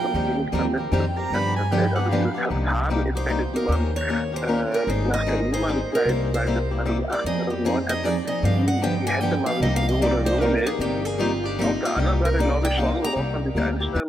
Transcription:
Already playing: soprano saxophone G5
0.00 steel-string acoustic guitar D4 F4 A#4
0.14 upright bass D#2, steel-string acoustic guitar D#3 G3 C4 G4 A#4
0.52 upright bass D#2, steel-string acoustic guitar D#3 G3 C4 G4 A#4
0.77 steel-string acoustic guitar C4 G4 A#4
0.91 upright bass F2, steel-string acoustic guitar D#3 G3 C4 G4 A#4, soprano saxophone G5
1.16 steel-string acoustic guitar C4 G4 A#4, soprano saxophone A#5
1.30 upright bass G2, steel-string acoustic guitar D3 F3 B3 D4
1.34 steel-string acoustic guitar G4, soprano saxophone B5
1.56 soprano saxophone G#5
1.71 steel-string acoustic guitar D3 F3 B3 D4 G4, soprano saxophone G5
1.95 steel-string acoustic guitar B3 D4 G4, soprano saxophone F#5
2.09 steel-string acoustic guitar D3 F3 B3 D4 G4, soprano saxophone F5
2.34 steel-string acoustic guitar B3 D4 G4
2.50 upright bass C2, steel-string acoustic guitar C3 G3 A#3 D#4 G4
2.90 steel-string acoustic guitar C3 G3 A#3 D#4 G4
3.15 steel-string acoustic guitar A#3 D#4 G4 C5
3.29 steel-string acoustic guitar C3 G3 A#3 D#4 G4
3.54 steel-string acoustic guitar A#3 D#4 G4 A#4
3.67 upright bass D#2, steel-string acoustic guitar D#3 A#3 C#4 G4 A#4
3.72 steel-string acoustic guitar C5
3.96 steel-string acoustic guitar C#5
4.08 steel-string acoustic guitar D#3 A#3 C#4 G4 A#4
4.32 steel-string acoustic guitar C#4 G4 A#4
4.36 steel-string acoustic guitar C5
4.48 steel-string acoustic guitar D#3 A#3 C#4 G4 A#4
4.72 steel-string acoustic guitar C#4 G4 A#4
4.87 upright bass G#1, steel-string acoustic guitar D#3 G3 C4 D#4 G#4 C5
5.14 steel-string acoustic guitar D#5
5.27 steel-string acoustic guitar D#3 G3 C4 D#4 G#4
5.52 steel-string acoustic guitar C4 D#4 G#4 C5
5.68 steel-string acoustic guitar D#3 G3 C4 D#4 G#4
5.92 steel-string acoustic guitar C4 D#4 G#4 A#4
6.05 upright bass C2, steel-string acoustic guitar C3 G3 A#3 E4 G4 C5
6.34 steel-string acoustic guitar C5
6.46 steel-string acoustic guitar C3 G3 A#3 E4 G4
6.71 steel-string acoustic guitar A#3 E4 G4
6.86 steel-string acoustic guitar C3 G3 A#3 E4 G4
7.10 steel-string acoustic guitar A#3 E4 G4 D5
7.24 upright bass F2, steel-string acoustic guitar F3 C4 D#4 G#4 D#5
7.50 steel-string acoustic guitar G4
7.65 steel-string acoustic guitar F3 C4 D#4 G#4 C5
7.88 steel-string acoustic guitar C4 D#4 G#4 D#5
8.03 steel-string acoustic guitar F3 C4 D#4 G#4 D5
8.27 steel-string acoustic guitar C4 D#4 G#4 D#5
8.43 upright bass G2, steel-string acoustic guitar D3 F3 B3 D4 G4 F5
8.68 steel-string acoustic guitar F#5
8.82 steel-string acoustic guitar D3 F3 B3 D4 G4 G5
9.07 steel-string acoustic guitar B3 D4 G4 G#5
9.21 steel-string acoustic guitar D3 F3 B3 D4 G4 G5
9.46 steel-string acoustic guitar B3 D4 G4 F5
9.60 upright bass C2, steel-string acoustic guitar C3 G3 A#3 D#4 G4 D#5
9.76 steel-string acoustic guitar F5
9.89 steel-string acoustic guitar D#5
10.01 steel-string acoustic guitar C3 G3 A#3 D#4 G4 D5
10.25 steel-string acoustic guitar A#3 D#4 G4 C5
10.41 steel-string acoustic guitar C3 G3 A#3 D#4 G4 A#4
10.65 steel-string acoustic guitar A#3 D#4 G4 G#4
10.79 upright bass G1, steel-string acoustic guitar C3 G3 A#3 D#4 G4
11.05 steel-string acoustic guitar G#4
11.18 steel-string acoustic guitar C3 G3 A#3 D#4 F4 G4
11.43 steel-string acoustic guitar A#3 D4 D#4 G4
11.59 steel-string acoustic guitar C3 G3 A#3 D#4 G4
11.83 steel-string acoustic guitar A#3 D#4 F4 G4
11.96 upright bass C2, steel-string acoustic guitar C3 G3 A#3 D#4 G4
12.25 steel-string acoustic guitar A#4
12.39 steel-string acoustic guitar C3 G3 A#3 D#4 G4 D5
12.62 steel-string acoustic guitar A#3 D#4 G4 G5
12.77 steel-string acoustic guitar C3 G3 A#3 D#4 G4 F5
13.02 steel-string acoustic guitar A#3 D#4 G4 A#5
13.16 upright bass C2, steel-string acoustic guitar C3 G3 A#3 E4 G4
13.55 upright bass D2, steel-string acoustic guitar C3 G3 A#3 E4 G4
13.80 steel-string acoustic guitar A#3 E4 G4
13.94 upright bass E2, steel-string acoustic guitar C3 G3 A#3 E4 G4

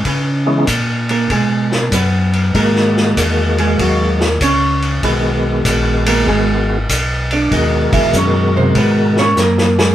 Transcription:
0.05 tonewheel organ C#3, hollow-body jazz guitar C#4 B4, kick, ride
0.46 tonewheel organ E3 G#3 B3 C#4 D#4
0.67 tonewheel organ A#2, kick, hi-hat pedal, ride
1.09 hollow-body jazz guitar A#3 A#4, ride
1.29 tonewheel organ B2, hollow-body jazz guitar G#3 G#4, kick, ride
1.72 snare
1.92 tonewheel organ F#2, hollow-body jazz guitar B3 B4, kick, hi-hat pedal, ride
2.33 ride
2.54 tonewheel organ G#2 D#3 G#3 A#3 F#4, hollow-body jazz guitar A#3 A#4, kick, ride
2.76 snare
2.97 snare
3.16 tonewheel organ E2, kick, hi-hat pedal, ride
3.58 hollow-body jazz guitar G#3 G#4, ride
3.78 tonewheel organ D#2, hollow-body jazz guitar F#3 F#4, kick, ride
4.21 snare
4.40 tonewheel organ C#2, hollow-body jazz guitar C#4 C#5, kick, hi-hat pedal, ride
4.82 ride
5.03 tonewheel organ B1 D#3 G#3 B3 F#4, hollow-body jazz guitar B3 B4, kick, ride
5.65 tonewheel organ A#1, kick, hi-hat pedal, ride
6.06 hollow-body jazz guitar A#3 A#4, ride
6.27 tonewheel organ G#1, hollow-body jazz guitar G#3 G#4, kick
6.89 tonewheel organ B1, kick, hi-hat pedal, ride
7.31 hollow-body jazz guitar D4 D5, ride
7.51 tonewheel organ D#2 B2 D#3 G#3 F#4 A#4, hollow-body jazz guitar D#4 D#5, kick, ride
7.92 tonewheel organ D#2, hollow-body jazz guitar E3 E5, kick, ride
8.13 tonewheel organ F#2, hollow-body jazz guitar C#4 C#5, kick, hi-hat pedal
8.57 hollow-body jazz guitar C3 C5
8.75 tonewheel organ G#2, hollow-body jazz guitar B3 B4, kick, ride
9.17 hollow-body jazz guitar C#4 C#5, snare
9.37 tonewheel organ F#2, hollow-body jazz guitar A#3 A#4, snare, hi-hat pedal
9.58 snare
9.79 hollow-body jazz guitar G#3 G#4, snare

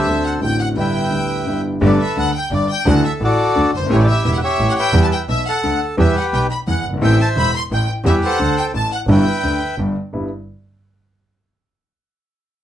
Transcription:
Already playing: bandoneon A4 C5 E5, violin section E5
0.05 grand piano D2 D3 A3 C4 F#4, double bass D2
0.25 violin section F#5, bandoneon F#5
0.39 double bass A1, grand piano A1 A2 D3 A3 C4, violin section G5
0.44 grand piano F#4, bandoneon G5
0.60 violin section F#5, bandoneon F#5
0.75 grand piano G1 G2 D3 G3 B3, violin section G5
0.79 grand piano E4, bandoneon B4 E5 G5
1.11 grand piano D2 D3 G3 B3 E4
1.45 grand piano G1 G2 D3 G3 B3 E4
1.81 grand piano G1 G2 D3 A3 B3 G4, double bass G1, bandoneon A4 B4 D5, violin section D5
2.01 violin section E5, bandoneon E5
2.16 double bass D2, grand piano D2 D3, violin section F#5, bandoneon F#5
2.35 violin section G5, bandoneon G5
2.51 double bass G1, grand piano G1 G2, violin section D5, bandoneon D5
2.70 violin section G5, bandoneon G5
2.85 double bass D2, grand piano D2 D3 E3 A3 D4 F#4, violin section F#5
2.90 bandoneon A4 F#5
3.05 violin section E5, bandoneon E5
3.20 grand piano A1 A2, double bass A1, bandoneon F#4 A4, violin section D5
3.25 bandoneon D5
3.56 grand piano D2 D3, double bass D2
3.72 double bass G1, violin section C5
3.77 grand piano F#1, bandoneon C5
3.82 grand piano G1
3.86 grand piano G#1 A1 A2 E3 A3, double bass A1
3.90 grand piano C#4 G4, bandoneon E4 G4 C#5, violin section C#5
4.00 violin section D5, bandoneon D5
4.07 violin section E5
4.12 bandoneon E5
4.24 double bass E1, grand piano E1 E2, violin section E5
4.28 bandoneon E5
4.34 violin section F#5
4.38 bandoneon F#5
4.43 bandoneon G4 C#5 E5, violin section E5
4.59 double bass A1, grand piano A1 A2
4.70 violin section F#5, bandoneon F#5
4.78 bandoneon B4 E5 G5, violin section G5
4.93 double bass E2, grand piano E2 E3 G3 B3 G4
5.04 violin section A5, bandoneon A5
5.13 violin section G5, bandoneon G5
5.28 double bass B1, grand piano B1 B2, violin section E5, bandoneon E5
5.47 bandoneon A4 F#5, violin section F#5
5.63 grand piano D2 D3, double bass D2
5.97 grand piano E2 E3 G3 B3 G4, double bass E2, bandoneon G4 B4 E5, violin section E5
6.17 violin section F#5, bandoneon F#5
6.33 double bass B1, grand piano B1 B2, violin section G5, bandoneon G5
6.51 violin section B5, bandoneon B5
6.67 double bass E2, grand piano E2 E3, violin section F#5
6.71 bandoneon F#5
6.84 double bass G1
6.89 grand piano F#1
6.93 grand piano G1
6.97 grand piano G#1 E3, double bass A1
7.01 grand piano A1 A2 A3 C4 A4, bandoneon C5 E5 G5, violin section G5
7.21 violin section A5, bandoneon A5
7.36 grand piano E1 E2, double bass E1, violin section B5, bandoneon B5
7.56 violin section C6, bandoneon C6
7.71 double bass A1, grand piano A1 A2, violin section G5, bandoneon G5
8.04 double bass E2, grand piano E2 E3 G3 B3 G4, violin section E5
8.08 bandoneon G4 B4 E5
8.24 bandoneon A4 C5 F#5, violin section F#5
8.39 double bass D2, grand piano D2 D3
8.57 violin section G5, bandoneon G5
8.73 double bass A1, grand piano A1 A2, violin section A5, bandoneon A5
8.92 violin section F#5, bandoneon F#5
9.07 double bass G1, grand piano G1 G2 D3 G3 B3 E4, violin section G5
9.11 bandoneon B4 E5 G5
9.43 double bass D2, grand piano D2 D3
9.78 double bass G1, grand piano G1 G2
10.13 double bass G1, grand piano G2 G3 B3 E4

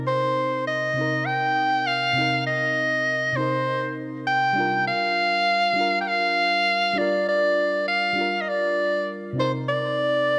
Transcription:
Already playing: fm electric piano C3 C4 D#4 A#4
0.07 soprano saxophone C5
0.67 soprano saxophone D#5
0.94 fm electric piano C3 C4
0.99 fm electric piano D#4 A#4
1.26 soprano saxophone G5
1.87 soprano saxophone F5
2.13 fm electric piano C3 C4
2.18 fm electric piano D#4 A#4
2.47 soprano saxophone D#5
3.32 fm electric piano C3 C4, soprano saxophone C5
3.38 fm electric piano D#4 A#4
4.27 soprano saxophone G5
4.53 fm electric piano G3 D4
4.58 fm electric piano F4 A#4
4.88 soprano saxophone F5
5.73 fm electric piano G3 D4
5.78 fm electric piano F4 A#4
6.01 soprano saxophone G5
6.08 soprano saxophone F5
6.93 fm electric piano G3 D4
6.98 fm electric piano F4 A#4, soprano saxophone D5
7.29 soprano saxophone D5
7.88 soprano saxophone F5
8.13 fm electric piano G3 D4
8.18 fm electric piano F4 A#4
8.41 soprano saxophone D#5
8.49 soprano saxophone D5
9.33 fm electric piano C3 C4
9.38 fm electric piano D#4 A#4, soprano saxophone C5
9.69 soprano saxophone D5

